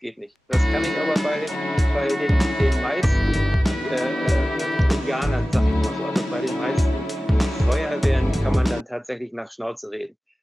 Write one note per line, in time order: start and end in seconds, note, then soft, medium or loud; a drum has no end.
0.52 0.82 D2 loud
0.52 1.41 D3 medium
0.52 1.41 F#3 medium
0.52 1.41 A3 medium
0.52 1.41 C#4 medium
0.52 1.41 E4 loud
0.52 1.12 F#4 loud
0.52 kick loud
0.52 closed hi-hat medium
0.84 closed hi-hat medium
1.16 1.44 A4 medium
1.16 snare loud
1.16 clap medium
1.16 closed hi-hat medium
1.47 2.21 D3 loud
1.47 2.21 F#3 medium
1.47 2.22 A3 medium
1.47 2.22 C#4 medium
1.47 2.22 E4 loud
1.47 2.06 F#4 medium
1.47 closed hi-hat medium
1.78 kick medium
1.78 closed hi-hat medium
2.09 2.99 F#4 medium
2.09 closed hi-hat medium
2.28 2.40 D2 medium
2.28 2.98 D3 medium
2.28 2.98 F#3 loud
2.28 2.98 A3 medium
2.28 2.99 C#4 medium
2.28 2.99 E4 loud
2.28 kick medium
2.41 snare loud
2.41 clap medium
2.41 closed hi-hat medium
2.60 kick medium
2.72 closed hi-hat medium
3.02 3.32 G1 loud
3.02 3.62 D3 loud
3.02 3.62 E3 loud
3.02 3.62 G3 medium
3.02 3.62 B3 medium
3.02 3.63 E4 loud
3.02 3.61 G4 loud
3.02 kick loud
3.02 closed hi-hat medium
3.34 3.53 G1 medium
3.34 closed hi-hat medium
3.54 kick medium
3.66 5.42 D3 loud
3.66 5.42 E3 loud
3.66 5.42 G3 medium
3.66 5.43 B3 medium
3.66 5.43 E4 loud
3.66 3.94 B4 medium
3.66 snare loud
3.66 clap medium
3.66 closed hi-hat loud
3.97 4.56 G4 medium
3.97 closed hi-hat medium
4.28 kick medium
4.28 closed hi-hat medium
4.59 4.88 G4 medium
4.59 closed hi-hat medium
4.79 4.90 B1 medium
4.79 kick medium
4.91 snare loud
4.91 clap medium
4.91 closed hi-hat loud
5.22 5.40 A1 medium
5.22 closed hi-hat medium
5.52 5.82 D2 loud
5.52 6.41 D3 loud
5.52 6.41 F#3 medium
5.52 6.41 A3 medium
5.52 6.41 C#4 medium
5.52 6.41 E4 loud
5.52 kick loud
5.52 closed hi-hat medium
5.84 closed hi-hat medium
6.16 snare loud
6.16 clap medium
6.16 closed hi-hat medium
6.47 7.21 D3 medium
6.47 7.21 F#3 medium
6.47 7.21 A3 medium
6.47 7.22 C#4 medium
6.47 7.22 E4 loud
6.47 closed hi-hat medium
6.78 kick medium
6.78 closed hi-hat medium
7.09 closed hi-hat medium
7.28 7.40 D2 medium
7.28 7.98 D3 medium
7.28 7.98 F#3 loud
7.28 7.98 A3 medium
7.28 7.99 C#4 medium
7.28 7.99 E4 loud
7.28 kick loud
7.41 snare loud
7.41 clap medium
7.41 closed hi-hat medium
7.60 kick medium
7.72 closed hi-hat medium
8.03 8.32 G1 loud
8.03 8.62 D3 loud
8.03 8.62 E3 medium
8.03 8.62 G3 medium
8.03 8.62 B3 medium
8.03 8.63 E4 loud
8.03 kick loud
8.03 closed hi-hat medium
8.33 8.53 G1 medium
8.33 closed hi-hat medium
8.54 kick medium
8.54 closed hi-hat medium
8.66 8.81 D3 loud
8.66 8.81 E3 medium
8.66 8.81 G3 loud
8.66 8.81 B3 loud
8.66 8.81 E4 loud
8.66 snare loud
8.66 clap medium
8.66 closed hi-hat loud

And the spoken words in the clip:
geht nicht. Das kann ich aber bei, bei den, den meisten äh, äh, Indianern, sag ich mal so. Also bei den meisten Feuerwehren kann man dann tatsächlich nach Schnauze reden.